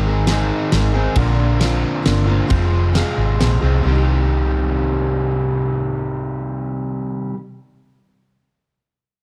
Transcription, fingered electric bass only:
Already playing: G#1
0.73 G#1
1.16 A#1
2.06 G1
2.51 F1
3.18 G#1
3.41 A#1
3.63 C2
3.85 C2

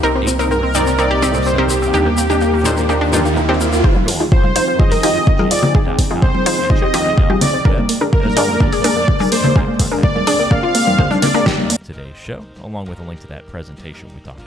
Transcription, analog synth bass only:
0.03 C2
1.94 D#2
4.08 F1
4.56 F1
4.68 F1
5.03 F1
5.51 F1
6.94 G#1
7.89 A#1
8.49 A#1
8.84 A#1
9.32 A#1
9.79 C2
10.39 A#1
10.75 D2
11.22 G#1
11.70 D#2

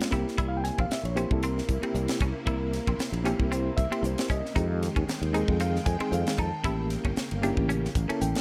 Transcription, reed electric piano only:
Already playing: G#3 C#4 F4
0.11 A#3 C4 E4 G4
0.48 F5
0.57 G5
0.64 G#5
0.80 F5
0.92 E5
1.05 C#5
1.15 A#3 C4 E4 G4 C5
1.33 A4
1.44 A#4
1.81 A#3 C4 E4 G4
2.46 A#3 C4 E4 A#4
3.24 A#3 C4 E4 G4
3.54 C5
3.77 E5
3.90 A#3 C4 E4 G4
4.06 C5
4.31 D#5
4.54 G#3 C4 D#4 G4
5.33 G#3 C4 D#4 G#4
5.61 F5
5.86 G#5
5.99 G#3 C4 D#4 G#4
6.14 F5
6.39 A5
6.63 A#3 C#4 E4 G4
7.42 A#3 C#4 E4 G4
8.08 A#3 C#4 E4 A4
8.22 G5

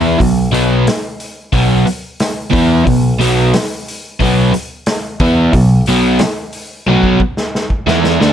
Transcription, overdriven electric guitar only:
Already playing: E3 B3 E4
0.19 B2 F#3
0.52 B2 F#3 B3
1.52 B2 F#3 B3
1.87 muted overdriven electric guitar stroke
2.51 E3 B3 E4
2.85 B2 F#3
3.19 B2 F#3 B3
4.20 B2 F#3 B3
4.53 muted overdriven electric guitar stroke
5.20 E3 B3 E4
5.53 B2 F#3
5.88 B2 F#3 B3
6.87 B2 F#3 B3
7.22 muted overdriven electric guitar stroke
7.87 E3 B3 E4
8.21 D3 A3 D4

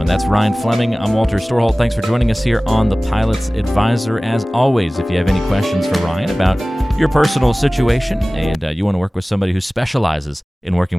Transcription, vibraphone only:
0.09 G5
0.61 E5
1.06 E5
1.71 D5
2.37 C5
5.62 D5
6.60 A5
7.13 G5
7.57 F5
7.90 E5

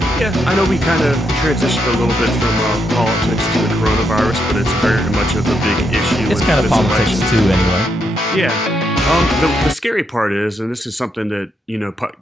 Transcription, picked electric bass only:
0.02 E1
0.18 E1
0.34 E1
0.49 E1
0.66 E1
0.81 E1
0.97 E1
1.14 A1
1.30 B1
1.46 B1
1.61 B1
1.77 B1
1.94 B1
2.10 B1
2.26 B1
2.42 A1
2.58 A1
2.74 A1
2.89 A1
3.05 A1
3.22 A1
3.38 A1
3.53 A1
3.69 A1
3.86 E1
4.01 E1
4.18 E1
4.33 E1
4.50 E1
4.66 E1
4.81 E1
4.96 E1
5.14 E1
5.29 E1
5.45 E1
5.61 E1
5.78 E1
5.94 E1
6.10 E1
6.26 E1
6.42 B1
6.58 B1
6.74 B1
6.91 B1
7.06 B1
7.22 B1
7.38 B1
7.54 A1
8.98 C#2
9.14 C#2
9.30 C#2
9.46 C#2
9.61 C#2

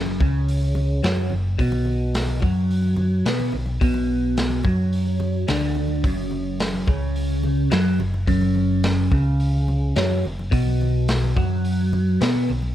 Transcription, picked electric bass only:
Already playing: F#1
0.21 C#2
1.04 F#2
1.31 F#1
1.59 B1
2.43 F#2
3.26 B2
3.53 B1
3.81 B1
4.64 F#2
5.49 D2
6.04 F#1
6.87 C#2
7.73 F#2
8.00 F#1
8.28 F#1
9.12 C#2
9.97 F#2
10.25 F#1
10.52 B1
11.36 F#2
12.22 B2
12.50 B1

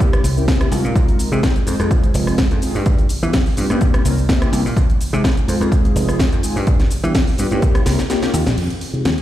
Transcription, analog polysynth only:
Already playing: A#3 C4 C#4 E4 G4
0.36 A#3 C4 C#4 E4 G4
0.60 A#3 C4 C#4 E4 G4
0.71 G#3 C4 D#4 F4 A#4
1.32 G#3 C4 D#4 F4 G#4
1.66 G#3 C4 D#4 F4 C5
1.79 G#3 C4 D#4 F4 G#4
2.62 G#3 C4 D#4 F4 G#4
3.22 G3 B3 D4 F4 G4
3.57 G3 B3 D4 F4 G4
3.70 A#3 C4 C#4 E4 G4
4.05 A#3 C4 C#4 E4 A#4
4.28 A#3 C4 C#4 E4 G4
4.52 A#3 C4 C#4 E4 G4
5.13 G#3 C4 D#4 F4 G#4
5.48 G#3 C4 D#4 F4 C5
5.60 G#3 C4 D#4 F4 G#4
6.43 G#3 C4 D#4 F4 G#4
7.03 G3 B3 D4 F4 G4
7.38 G3 B3 D4 F4 G4
7.51 A#3 C4 C#4 E4 G4
7.86 A#3 C4 C#4 E4 A#4
8.09 A#3 C#4 D#4 F4 G4
8.33 A#3 C#4 D#4 F4 G4
8.94 G#3 C4 D#4 F4 G#4

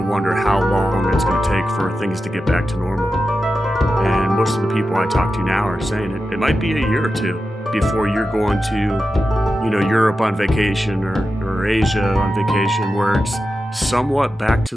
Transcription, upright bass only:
Already playing: A1
0.45 A1
1.12 A1
1.46 A2
2.46 A1
3.13 A1
3.80 A1
4.14 A2
5.14 A1
5.82 A1
6.48 A1
6.82 A2
7.81 A1
8.48 A1
9.14 A1
9.48 A2
10.48 A1
11.15 A1
11.82 A1
12.15 A2
13.15 A1
13.82 A1
14.49 A1

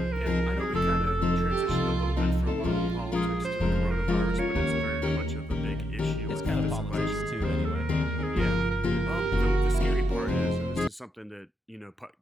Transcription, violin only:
1.51 G4
1.69 F4
2.17 D#4
2.46 F4
2.59 E4
2.65 F4
9.15 G4
9.34 F#4
9.74 E4
9.82 F#4
10.10 A#4
10.29 C5

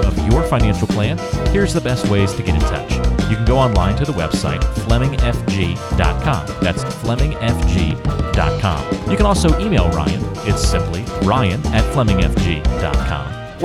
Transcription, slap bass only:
0.17 D2
0.60 F2
1.03 G2
1.33 F#1
1.46 G1
1.90 muted slap bass stroke
2.04 muted slap bass stroke
2.19 G2
2.48 D2
2.91 B1
3.19 G1
3.47 B1
3.75 C2
4.20 muted slap bass stroke
4.33 muted slap bass stroke
4.48 C3
4.77 G2
4.90 muted slap bass stroke
5.06 C3
5.34 A#2
5.62 C3
5.91 B1
6.04 C2
6.49 muted slap bass stroke
6.63 muted slap bass stroke
6.77 C3
7.05 A#2
7.49 E2
7.77 D2
8.06 F#1
8.34 G1
8.78 muted slap bass stroke
8.92 muted slap bass stroke
9.06 G2
9.36 D2
9.78 F2
10.21 G2
10.50 F#1
10.64 G1
11.07 muted slap bass stroke
11.22 muted slap bass stroke
11.36 G2
11.64 D2
12.07 B1
12.36 G1
12.65 B1
12.94 C2

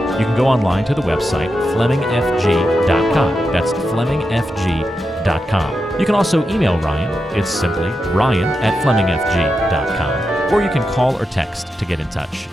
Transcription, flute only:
Already playing: A5
0.13 A5
1.08 C#6
1.20 A5
1.30 C#6
1.41 A5
1.53 C#6
1.63 A5
1.75 C#6
1.88 A5
1.98 B5
2.10 A5
2.21 B5
2.33 A5
2.45 G#5
2.55 B5
2.65 G#5
2.77 B5
2.88 C#6
3.00 A5
3.11 C#6
3.22 A5
3.35 B5
3.47 G#5
3.59 B5
3.71 G#5
3.84 C#6
3.96 A5
4.09 C#6
4.21 A5
4.33 C#6
4.44 A5
4.55 C#6
4.67 A5
4.78 A4
5.01 C#5
5.24 B4
5.47 A4
5.71 D4
5.94 G#4
6.17 E4
6.63 A4
6.87 C#5
7.09 B4
7.31 A4
7.54 F4
7.77 G#4
8.01 F#4
8.46 D5
8.68 F#5
8.91 E5
9.13 D5
9.36 C#5
9.59 E5
9.82 D5
10.05 C#5
10.28 A4
10.51 D5
10.75 B4
10.98 G4

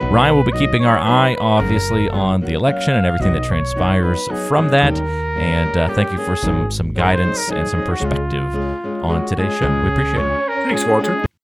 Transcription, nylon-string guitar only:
0.00 B2 F#3 B3 D#4 F#4
0.53 F#3 B3 D#4 F#4
0.80 F#3 B3 D#4 F#4
1.07 F#3 B3 D#4 F#4
1.59 F#2 C#3 F#3 A#3 C#4 F#4
2.12 F#3 A#3 C#4 F#4
2.41 F#3 A#3 C#4 F#4
2.66 F#3 A#3 C#4 F#4
3.20 B2 F#3 B3 D#4 F#4
3.76 F#3 B3 D#4 F#4
4.02 F#3 B3 D#4 F#4
4.29 F#3 B3 D#4 F#4
4.57 F#3 B3 D#4 F#4
4.83 D#3 G3 A#3 C#4 G4
5.36 G3 A#3 C#4 G4
5.64 G3 A#3 C#4 G4
5.88 G3 A#3 C#4 G4
6.17 G3 A#3 C#4 G4
6.43 G#2 D#3 F#3 C4 D#4 G#4
6.95 F#3 C4 D#4 G#4
7.23 F#3 C4 D#4 G#4
7.47 F#3 C4 D#4 G#4
7.75 F#3 C4 D#4 G#4
8.00 C#3 G#3 C#4 F4 G#4
8.53 G#3 C#4 F4 G#4
8.84 G#3 C#4 F4 G#4
9.07 G#3 C#4 F4 G#4
9.37 G#3 C#4 F4 G#4
9.62 C#3 G#3 C#4 F4 G#4
10.16 G#3 C#4 F4 G#4
10.69 G#3 C#4 F4 G#4
10.99 G#3 C#4 F4 G#4

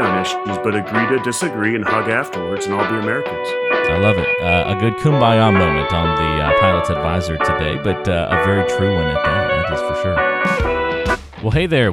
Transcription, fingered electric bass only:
Already playing: B1
0.26 A1
0.49 C#2
0.84 D2
0.95 B1
1.18 F#1
1.41 G1
1.76 G1
2.11 F#1
2.33 A1
2.68 B1
2.80 G1
3.03 A1
3.26 B1
3.62 B1
3.96 A1
5.11 A1
5.45 A1
5.80 G1
6.04 B1
6.39 C#2
6.49 A1
6.72 C#2
6.94 D2
7.29 D2
7.64 C#2
7.87 D2
8.22 E2
8.33 C#2
8.57 B1
9.14 B1
9.49 B1
9.72 A1
10.07 B1
10.19 C#2
10.42 D2
10.65 E2
11.00 E2

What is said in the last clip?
on issues, but agree to disagree and hug afterwards, and all be Americans. I love it. Uh, a good kumbaya moment on the uh, pilot's advisor today, but uh, a very true one at that. That is for sure. Well, hey there.